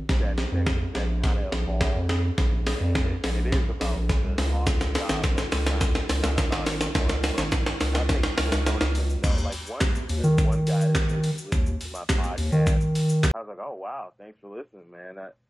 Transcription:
0.09 A#1, kick, snare, closed hi-hat
0.38 snare, closed hi-hat
0.52 F2
0.66 kick, snare, closed hi-hat
0.95 A#1, snare, closed hi-hat
1.24 kick, snare, closed hi-hat
1.52 A#1, snare, closed hi-hat
1.66 A#1
1.81 kick, snare, closed hi-hat
1.95 F2
2.09 snare, closed hi-hat
2.38 A#1, kick, snare, closed hi-hat
2.66 snare, open hi-hat
2.81 F2
2.95 kick, snare, closed hi-hat
3.24 A#1, snare, open hi-hat
3.52 kick, snare, closed hi-hat
3.81 A#1, snare, open hi-hat
3.95 A#1
4.09 kick, snare, closed hi-hat
4.24 C2
4.38 C#2, snare, open hi-hat
4.67 kick, snare, closed hi-hat, shaker
4.81 snare, shaker
4.95 snare, open hi-hat, shaker
5.09 G#1, snare, shaker
5.24 kick, snare, closed hi-hat, shaker
5.38 snare, shaker
5.52 C#2, snare, open hi-hat, shaker
5.66 snare, shaker
5.81 kick, snare, closed hi-hat, shaker
5.95 snare, shaker
6.09 C#2, snare, open hi-hat, shaker
6.24 C#2, snare, shaker
6.38 kick, snare, closed hi-hat, shaker
6.52 G#1, snare, shaker
6.66 snare, open hi-hat, shaker
6.81 snare, shaker
6.95 C#2, kick, snare, closed hi-hat, shaker
7.09 snare, shaker
7.24 snare, open hi-hat, shaker
7.38 G#1, snare, shaker
7.52 kick, snare, closed hi-hat, shaker
7.66 snare, shaker
7.81 C#2, snare, open hi-hat, shaker
7.95 snare, shaker
8.09 kick, snare, closed hi-hat, shaker
8.23 snare, shaker
8.38 C#2, snare, open hi-hat, shaker
8.52 C#2, snare, shaker
8.66 snare, closed hi-hat, shaker
8.81 C#2, snare, shaker
8.95 open hi-hat, shaker
9.10 shaker
9.24 D#2, kick, closed hi-hat, crash, shaker
9.38 shaker
9.52 open hi-hat, shaker
9.67 shaker
9.81 kick, snare, clap, closed hi-hat, shaker
9.95 shaker
10.09 D#2, open hi-hat, shaker
10.24 D#3, shaker
10.38 kick, closed hi-hat, shaker
10.52 shaker
10.67 open hi-hat, shaker
10.81 shaker
10.95 kick, snare, clap, closed hi-hat, shaker
11.09 shaker
11.24 open hi-hat, shaker
11.38 shaker
11.52 D#2, kick, closed hi-hat, shaker
11.66 shaker
11.81 open hi-hat, shaker
11.95 shaker
12.09 kick, snare, clap, closed hi-hat, shaker
12.24 shaker
12.38 D#2, open hi-hat, shaker
12.52 D#3, shaker
12.67 kick, closed hi-hat, shaker
12.81 shaker
12.95 open hi-hat, shaker
13.09 shaker
13.23 kick, snare, clap, closed hi-hat, shaker

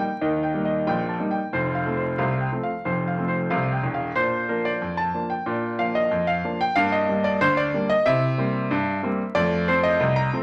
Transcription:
0.00 G5
0.21 D#2 D#3 D#5
0.43 G5
0.54 G3 A#3 D#4
0.65 D#5
0.87 A#1 A#2 G5
1.09 A5
1.20 G3 A#3 D#4
1.31 G5
1.53 F1 F2 C5
1.75 F5
1.86 F3 A3 C4
1.97 C5
2.18 C2 C3 F5
2.41 G5
2.52 F3 A3 C4
2.63 F5
2.85 F1 F2 C5
3.08 F5
3.18 F3 A3 C4
3.28 C5
3.50 C2 C3 F5
3.73 G5
3.83 E1 E2
3.94 F5
4.16 A#2 D4 C5
4.49 F3 A#3 D4 A#4
4.65 D5
4.81 F2
4.97 A5
5.14 F3 A#3 D4
5.30 G5
5.46 A#2 D4
5.79 F3 A#3 D4 F5
5.95 D#5
6.11 F2
6.27 F5
6.44 F3 A#3 D4
6.61 G5
6.76 G2 A#3 F5
6.92 D#5
7.09 G3 A#3 D4
7.24 D5
7.41 D2 C5
7.57 D5
7.74 G3 A#3 D4
7.90 D#5
8.06 C3 E4 E5
8.38 G3 A#3 C4
8.71 G2
9.03 G3 A#3 C4
9.35 F2 A3 D5
9.68 F3 A3 C4 C5
9.83 D#5
10.00 C2
10.16 A#5
10.33 F3 A3 C4

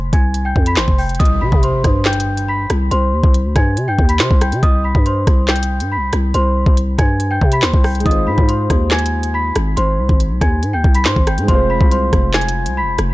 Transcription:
Already playing: F1
0.13 C2 G#5 G#6, kick, closed hi-hat
0.34 closed hi-hat
0.45 G5 G6
0.56 F2, kick
0.66 B5 B6, closed hi-hat
0.77 G#1 C5, snare, clap
0.88 F1, kick
0.98 G5 G6, open hi-hat
1.09 closed hi-hat
1.15 closed hi-hat
1.20 C2 D#5 D#6, kick, closed hi-hat, impact
1.25 closed hi-hat
1.41 C3 B5 B6
1.52 C3, kick
1.63 C5 C6, closed hi-hat
1.84 G2, kick, cross-stick, closed hi-hat
2.05 G5 G6, snare, clap, closed hi-hat
2.13 closed hi-hat
2.20 closed hi-hat
2.37 closed hi-hat
2.48 B5 B6
2.70 C2, cross-stick, closed hi-hat
2.91 C2 C5 C6, closed hi-hat
3.13 D#2
3.24 C2, kick
3.34 closed hi-hat
3.45 D2
3.56 G2 G#5 G#6, kick, cross-stick, closed hi-hat
3.77 C3, closed hi-hat
3.88 G2 G5 G6
3.99 D#2, kick
4.09 B5 B6, closed hi-hat
4.20 C3 C5 C6, snare, clap
4.31 C2, kick
4.41 G5 G6, cross-stick, closed hi-hat
4.52 C3, closed hi-hat
4.63 C2 D#5 D#6, kick, closed hi-hat
4.84 B5 B6
4.95 G2, kick
5.06 C5 C6, closed hi-hat
5.27 C2, kick, cross-stick, closed hi-hat
5.48 G5 G6, snare, clap, closed hi-hat
5.56 closed hi-hat
5.63 closed hi-hat
5.80 G2, closed hi-hat
5.92 B5 B6
5.97 C2
6.13 C2, cross-stick, closed hi-hat
6.34 C2 C5 C6, closed hi-hat
6.66 C2, kick
6.77 closed hi-hat
6.98 G2 G#5 G#6, kick, cross-stick, closed hi-hat
7.20 closed hi-hat
7.31 G5 G6
7.41 C3, kick
7.52 B5 B6, closed hi-hat
7.62 D#2 C5 C6, snare, clap
7.74 C2, kick
7.84 G5 G6, cross-stick, open hi-hat
7.95 closed hi-hat
8.00 G#3 D#4, closed hi-hat
8.06 G#1 F4 D#5 D#6, kick, closed hi-hat
8.11 C5, closed hi-hat
8.27 G#2 B5 B6
8.38 G#2, kick
8.49 C5 C6, closed hi-hat
8.70 D#2, kick, cross-stick, closed hi-hat
8.91 G#5 G#6, snare, clap, closed hi-hat
8.99 closed hi-hat
9.06 closed hi-hat
9.23 closed hi-hat
9.34 B5 B6
9.56 G#1, cross-stick, closed hi-hat
9.77 G#1 C5 C6, closed hi-hat
9.99 C2
10.09 G#1, kick
10.20 closed hi-hat
10.31 B1
10.41 D#2 G#5 G#6, kick, cross-stick, closed hi-hat
10.63 G#2, closed hi-hat
10.73 D#2 G5 G6
10.84 C2, kick
10.95 B5 B6, closed hi-hat
11.05 G#2 C5 C6, snare, clap
11.16 G#1, kick
11.27 G5 G6, cross-stick, closed hi-hat
11.38 G#2, closed hi-hat
11.43 G#3 C4
11.48 F1 F4 C5 C6, kick, closed hi-hat
11.54 C5
11.70 B5 B6
11.81 C2, kick
11.91 C5 C6, closed hi-hat
12.13 F1, kick, cross-stick, closed hi-hat
12.34 G#5 G#6, snare, clap, closed hi-hat
12.41 closed hi-hat
12.49 closed hi-hat
12.66 C2, closed hi-hat
12.77 B5 B6
12.82 F1
12.98 F1, cross-stick, closed hi-hat

